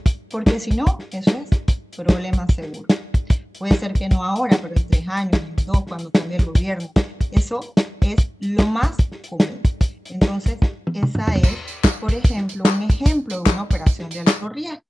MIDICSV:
0, 0, Header, 1, 2, 480
1, 0, Start_track
1, 0, Tempo, 405954
1, 67, Time_signature, 4, 2, 24, 8
1, 17118, End_track
2, 0, Start_track
2, 0, Title_t, "Drums"
2, 68, Note_on_c, 9, 36, 100
2, 70, Note_on_c, 9, 42, 93
2, 187, Note_off_c, 9, 36, 0
2, 189, Note_off_c, 9, 42, 0
2, 362, Note_on_c, 9, 42, 68
2, 480, Note_off_c, 9, 42, 0
2, 548, Note_on_c, 9, 36, 82
2, 548, Note_on_c, 9, 42, 80
2, 553, Note_on_c, 9, 38, 105
2, 666, Note_off_c, 9, 36, 0
2, 667, Note_off_c, 9, 42, 0
2, 671, Note_off_c, 9, 38, 0
2, 836, Note_on_c, 9, 36, 73
2, 840, Note_on_c, 9, 42, 62
2, 954, Note_off_c, 9, 36, 0
2, 958, Note_off_c, 9, 42, 0
2, 1021, Note_on_c, 9, 42, 66
2, 1025, Note_on_c, 9, 36, 94
2, 1140, Note_off_c, 9, 42, 0
2, 1143, Note_off_c, 9, 36, 0
2, 1171, Note_on_c, 9, 38, 29
2, 1290, Note_off_c, 9, 38, 0
2, 1319, Note_on_c, 9, 42, 65
2, 1437, Note_off_c, 9, 42, 0
2, 1502, Note_on_c, 9, 38, 112
2, 1503, Note_on_c, 9, 42, 96
2, 1620, Note_off_c, 9, 38, 0
2, 1621, Note_off_c, 9, 42, 0
2, 1797, Note_on_c, 9, 36, 93
2, 1797, Note_on_c, 9, 38, 28
2, 1798, Note_on_c, 9, 42, 59
2, 1915, Note_off_c, 9, 36, 0
2, 1915, Note_off_c, 9, 38, 0
2, 1916, Note_off_c, 9, 42, 0
2, 1986, Note_on_c, 9, 42, 100
2, 1989, Note_on_c, 9, 36, 97
2, 2104, Note_off_c, 9, 42, 0
2, 2107, Note_off_c, 9, 36, 0
2, 2277, Note_on_c, 9, 42, 69
2, 2396, Note_off_c, 9, 42, 0
2, 2465, Note_on_c, 9, 42, 77
2, 2467, Note_on_c, 9, 36, 88
2, 2469, Note_on_c, 9, 38, 113
2, 2583, Note_off_c, 9, 42, 0
2, 2586, Note_off_c, 9, 36, 0
2, 2588, Note_off_c, 9, 38, 0
2, 2756, Note_on_c, 9, 36, 77
2, 2757, Note_on_c, 9, 42, 66
2, 2874, Note_off_c, 9, 36, 0
2, 2875, Note_off_c, 9, 42, 0
2, 2942, Note_on_c, 9, 42, 62
2, 2946, Note_on_c, 9, 36, 100
2, 3060, Note_off_c, 9, 42, 0
2, 3064, Note_off_c, 9, 36, 0
2, 3094, Note_on_c, 9, 38, 33
2, 3212, Note_off_c, 9, 38, 0
2, 3239, Note_on_c, 9, 42, 65
2, 3357, Note_off_c, 9, 42, 0
2, 3423, Note_on_c, 9, 38, 105
2, 3424, Note_on_c, 9, 42, 89
2, 3541, Note_off_c, 9, 38, 0
2, 3542, Note_off_c, 9, 42, 0
2, 3715, Note_on_c, 9, 36, 82
2, 3720, Note_on_c, 9, 42, 57
2, 3833, Note_off_c, 9, 36, 0
2, 3838, Note_off_c, 9, 42, 0
2, 3902, Note_on_c, 9, 42, 96
2, 3904, Note_on_c, 9, 36, 101
2, 4020, Note_off_c, 9, 42, 0
2, 4023, Note_off_c, 9, 36, 0
2, 4193, Note_on_c, 9, 42, 66
2, 4311, Note_off_c, 9, 42, 0
2, 4382, Note_on_c, 9, 42, 73
2, 4384, Note_on_c, 9, 36, 86
2, 4386, Note_on_c, 9, 38, 109
2, 4500, Note_off_c, 9, 42, 0
2, 4502, Note_off_c, 9, 36, 0
2, 4505, Note_off_c, 9, 38, 0
2, 4672, Note_on_c, 9, 36, 72
2, 4673, Note_on_c, 9, 42, 59
2, 4790, Note_off_c, 9, 36, 0
2, 4791, Note_off_c, 9, 42, 0
2, 4857, Note_on_c, 9, 42, 73
2, 4861, Note_on_c, 9, 36, 102
2, 4976, Note_off_c, 9, 42, 0
2, 4979, Note_off_c, 9, 36, 0
2, 5152, Note_on_c, 9, 42, 69
2, 5270, Note_off_c, 9, 42, 0
2, 5338, Note_on_c, 9, 38, 105
2, 5339, Note_on_c, 9, 42, 91
2, 5456, Note_off_c, 9, 38, 0
2, 5457, Note_off_c, 9, 42, 0
2, 5632, Note_on_c, 9, 36, 88
2, 5633, Note_on_c, 9, 42, 64
2, 5751, Note_off_c, 9, 36, 0
2, 5751, Note_off_c, 9, 42, 0
2, 5820, Note_on_c, 9, 42, 92
2, 5824, Note_on_c, 9, 36, 108
2, 5938, Note_off_c, 9, 42, 0
2, 5942, Note_off_c, 9, 36, 0
2, 6113, Note_on_c, 9, 42, 60
2, 6231, Note_off_c, 9, 42, 0
2, 6297, Note_on_c, 9, 42, 79
2, 6302, Note_on_c, 9, 38, 113
2, 6304, Note_on_c, 9, 36, 80
2, 6416, Note_off_c, 9, 42, 0
2, 6420, Note_off_c, 9, 38, 0
2, 6423, Note_off_c, 9, 36, 0
2, 6594, Note_on_c, 9, 36, 75
2, 6598, Note_on_c, 9, 42, 69
2, 6712, Note_off_c, 9, 36, 0
2, 6716, Note_off_c, 9, 42, 0
2, 6781, Note_on_c, 9, 42, 69
2, 6785, Note_on_c, 9, 36, 101
2, 6899, Note_off_c, 9, 42, 0
2, 6903, Note_off_c, 9, 36, 0
2, 6936, Note_on_c, 9, 38, 31
2, 7055, Note_off_c, 9, 38, 0
2, 7078, Note_on_c, 9, 42, 64
2, 7197, Note_off_c, 9, 42, 0
2, 7266, Note_on_c, 9, 38, 109
2, 7267, Note_on_c, 9, 42, 89
2, 7385, Note_off_c, 9, 38, 0
2, 7386, Note_off_c, 9, 42, 0
2, 7556, Note_on_c, 9, 36, 87
2, 7556, Note_on_c, 9, 38, 30
2, 7558, Note_on_c, 9, 42, 58
2, 7675, Note_off_c, 9, 36, 0
2, 7675, Note_off_c, 9, 38, 0
2, 7676, Note_off_c, 9, 42, 0
2, 7746, Note_on_c, 9, 42, 87
2, 7748, Note_on_c, 9, 36, 110
2, 7864, Note_off_c, 9, 42, 0
2, 7866, Note_off_c, 9, 36, 0
2, 8041, Note_on_c, 9, 42, 69
2, 8159, Note_off_c, 9, 42, 0
2, 8230, Note_on_c, 9, 42, 77
2, 8231, Note_on_c, 9, 36, 86
2, 8234, Note_on_c, 9, 38, 114
2, 8348, Note_off_c, 9, 42, 0
2, 8349, Note_off_c, 9, 36, 0
2, 8352, Note_off_c, 9, 38, 0
2, 8520, Note_on_c, 9, 36, 68
2, 8523, Note_on_c, 9, 42, 65
2, 8638, Note_off_c, 9, 36, 0
2, 8641, Note_off_c, 9, 42, 0
2, 8709, Note_on_c, 9, 42, 69
2, 8710, Note_on_c, 9, 36, 108
2, 8827, Note_off_c, 9, 42, 0
2, 8828, Note_off_c, 9, 36, 0
2, 9005, Note_on_c, 9, 42, 69
2, 9123, Note_off_c, 9, 42, 0
2, 9187, Note_on_c, 9, 38, 100
2, 9188, Note_on_c, 9, 42, 96
2, 9305, Note_off_c, 9, 38, 0
2, 9306, Note_off_c, 9, 42, 0
2, 9481, Note_on_c, 9, 36, 88
2, 9483, Note_on_c, 9, 42, 60
2, 9599, Note_off_c, 9, 36, 0
2, 9602, Note_off_c, 9, 42, 0
2, 9669, Note_on_c, 9, 42, 90
2, 9673, Note_on_c, 9, 36, 106
2, 9787, Note_off_c, 9, 42, 0
2, 9791, Note_off_c, 9, 36, 0
2, 9963, Note_on_c, 9, 42, 61
2, 10081, Note_off_c, 9, 42, 0
2, 10148, Note_on_c, 9, 42, 80
2, 10152, Note_on_c, 9, 38, 116
2, 10154, Note_on_c, 9, 36, 81
2, 10266, Note_off_c, 9, 42, 0
2, 10271, Note_off_c, 9, 38, 0
2, 10272, Note_off_c, 9, 36, 0
2, 10441, Note_on_c, 9, 36, 75
2, 10443, Note_on_c, 9, 42, 58
2, 10559, Note_off_c, 9, 36, 0
2, 10561, Note_off_c, 9, 42, 0
2, 10625, Note_on_c, 9, 42, 68
2, 10631, Note_on_c, 9, 36, 102
2, 10744, Note_off_c, 9, 42, 0
2, 10750, Note_off_c, 9, 36, 0
2, 10779, Note_on_c, 9, 38, 30
2, 10897, Note_off_c, 9, 38, 0
2, 10922, Note_on_c, 9, 42, 72
2, 11040, Note_off_c, 9, 42, 0
2, 11111, Note_on_c, 9, 38, 110
2, 11112, Note_on_c, 9, 42, 89
2, 11230, Note_off_c, 9, 38, 0
2, 11231, Note_off_c, 9, 42, 0
2, 11405, Note_on_c, 9, 36, 93
2, 11409, Note_on_c, 9, 42, 65
2, 11523, Note_off_c, 9, 36, 0
2, 11527, Note_off_c, 9, 42, 0
2, 11596, Note_on_c, 9, 42, 91
2, 11597, Note_on_c, 9, 36, 95
2, 11715, Note_off_c, 9, 36, 0
2, 11715, Note_off_c, 9, 42, 0
2, 11888, Note_on_c, 9, 42, 72
2, 12006, Note_off_c, 9, 42, 0
2, 12075, Note_on_c, 9, 42, 77
2, 12078, Note_on_c, 9, 36, 80
2, 12080, Note_on_c, 9, 38, 114
2, 12193, Note_off_c, 9, 42, 0
2, 12196, Note_off_c, 9, 36, 0
2, 12198, Note_off_c, 9, 38, 0
2, 12367, Note_on_c, 9, 36, 71
2, 12370, Note_on_c, 9, 42, 66
2, 12485, Note_off_c, 9, 36, 0
2, 12488, Note_off_c, 9, 42, 0
2, 12556, Note_on_c, 9, 36, 104
2, 12561, Note_on_c, 9, 38, 48
2, 12674, Note_off_c, 9, 36, 0
2, 12679, Note_off_c, 9, 38, 0
2, 12852, Note_on_c, 9, 48, 63
2, 12970, Note_off_c, 9, 48, 0
2, 13038, Note_on_c, 9, 47, 83
2, 13156, Note_off_c, 9, 47, 0
2, 13182, Note_on_c, 9, 45, 64
2, 13301, Note_off_c, 9, 45, 0
2, 13330, Note_on_c, 9, 43, 91
2, 13427, Note_off_c, 9, 43, 0
2, 13427, Note_on_c, 9, 43, 84
2, 13520, Note_on_c, 9, 36, 113
2, 13521, Note_on_c, 9, 49, 102
2, 13525, Note_on_c, 9, 54, 78
2, 13545, Note_off_c, 9, 43, 0
2, 13638, Note_off_c, 9, 36, 0
2, 13639, Note_off_c, 9, 49, 0
2, 13643, Note_off_c, 9, 54, 0
2, 13805, Note_on_c, 9, 54, 62
2, 13814, Note_on_c, 9, 42, 68
2, 13923, Note_off_c, 9, 54, 0
2, 13932, Note_off_c, 9, 42, 0
2, 14000, Note_on_c, 9, 36, 97
2, 14001, Note_on_c, 9, 42, 85
2, 14005, Note_on_c, 9, 38, 127
2, 14006, Note_on_c, 9, 39, 89
2, 14006, Note_on_c, 9, 54, 101
2, 14119, Note_off_c, 9, 36, 0
2, 14119, Note_off_c, 9, 42, 0
2, 14123, Note_off_c, 9, 38, 0
2, 14124, Note_off_c, 9, 39, 0
2, 14124, Note_off_c, 9, 54, 0
2, 14288, Note_on_c, 9, 36, 75
2, 14291, Note_on_c, 9, 42, 71
2, 14292, Note_on_c, 9, 54, 45
2, 14406, Note_off_c, 9, 36, 0
2, 14410, Note_off_c, 9, 42, 0
2, 14410, Note_off_c, 9, 54, 0
2, 14475, Note_on_c, 9, 42, 81
2, 14478, Note_on_c, 9, 36, 114
2, 14485, Note_on_c, 9, 54, 64
2, 14593, Note_off_c, 9, 42, 0
2, 14596, Note_off_c, 9, 36, 0
2, 14603, Note_off_c, 9, 54, 0
2, 14627, Note_on_c, 9, 38, 33
2, 14745, Note_off_c, 9, 38, 0
2, 14769, Note_on_c, 9, 42, 71
2, 14769, Note_on_c, 9, 54, 53
2, 14887, Note_off_c, 9, 54, 0
2, 14888, Note_off_c, 9, 42, 0
2, 14954, Note_on_c, 9, 38, 103
2, 14955, Note_on_c, 9, 42, 94
2, 14969, Note_on_c, 9, 39, 95
2, 14969, Note_on_c, 9, 54, 91
2, 15072, Note_off_c, 9, 38, 0
2, 15073, Note_off_c, 9, 42, 0
2, 15088, Note_off_c, 9, 39, 0
2, 15088, Note_off_c, 9, 54, 0
2, 15247, Note_on_c, 9, 36, 93
2, 15249, Note_on_c, 9, 42, 59
2, 15266, Note_on_c, 9, 54, 53
2, 15365, Note_off_c, 9, 36, 0
2, 15367, Note_off_c, 9, 42, 0
2, 15384, Note_off_c, 9, 54, 0
2, 15437, Note_on_c, 9, 42, 106
2, 15439, Note_on_c, 9, 36, 108
2, 15446, Note_on_c, 9, 54, 88
2, 15556, Note_off_c, 9, 42, 0
2, 15558, Note_off_c, 9, 36, 0
2, 15564, Note_off_c, 9, 54, 0
2, 15724, Note_on_c, 9, 54, 59
2, 15730, Note_on_c, 9, 42, 74
2, 15842, Note_off_c, 9, 54, 0
2, 15848, Note_off_c, 9, 42, 0
2, 15914, Note_on_c, 9, 42, 93
2, 15918, Note_on_c, 9, 36, 100
2, 15918, Note_on_c, 9, 38, 120
2, 15921, Note_on_c, 9, 39, 99
2, 15921, Note_on_c, 9, 54, 88
2, 16032, Note_off_c, 9, 42, 0
2, 16036, Note_off_c, 9, 36, 0
2, 16036, Note_off_c, 9, 38, 0
2, 16039, Note_off_c, 9, 39, 0
2, 16039, Note_off_c, 9, 54, 0
2, 16205, Note_on_c, 9, 36, 82
2, 16207, Note_on_c, 9, 54, 47
2, 16208, Note_on_c, 9, 42, 70
2, 16323, Note_off_c, 9, 36, 0
2, 16325, Note_off_c, 9, 54, 0
2, 16326, Note_off_c, 9, 42, 0
2, 16390, Note_on_c, 9, 42, 74
2, 16394, Note_on_c, 9, 36, 115
2, 16401, Note_on_c, 9, 54, 64
2, 16508, Note_off_c, 9, 42, 0
2, 16513, Note_off_c, 9, 36, 0
2, 16519, Note_off_c, 9, 54, 0
2, 16540, Note_on_c, 9, 38, 37
2, 16659, Note_off_c, 9, 38, 0
2, 16683, Note_on_c, 9, 42, 74
2, 16688, Note_on_c, 9, 54, 52
2, 16801, Note_off_c, 9, 42, 0
2, 16807, Note_off_c, 9, 54, 0
2, 16873, Note_on_c, 9, 38, 121
2, 16874, Note_on_c, 9, 42, 103
2, 16879, Note_on_c, 9, 39, 93
2, 16879, Note_on_c, 9, 54, 94
2, 16991, Note_off_c, 9, 38, 0
2, 16992, Note_off_c, 9, 42, 0
2, 16997, Note_off_c, 9, 39, 0
2, 16997, Note_off_c, 9, 54, 0
2, 17118, End_track
0, 0, End_of_file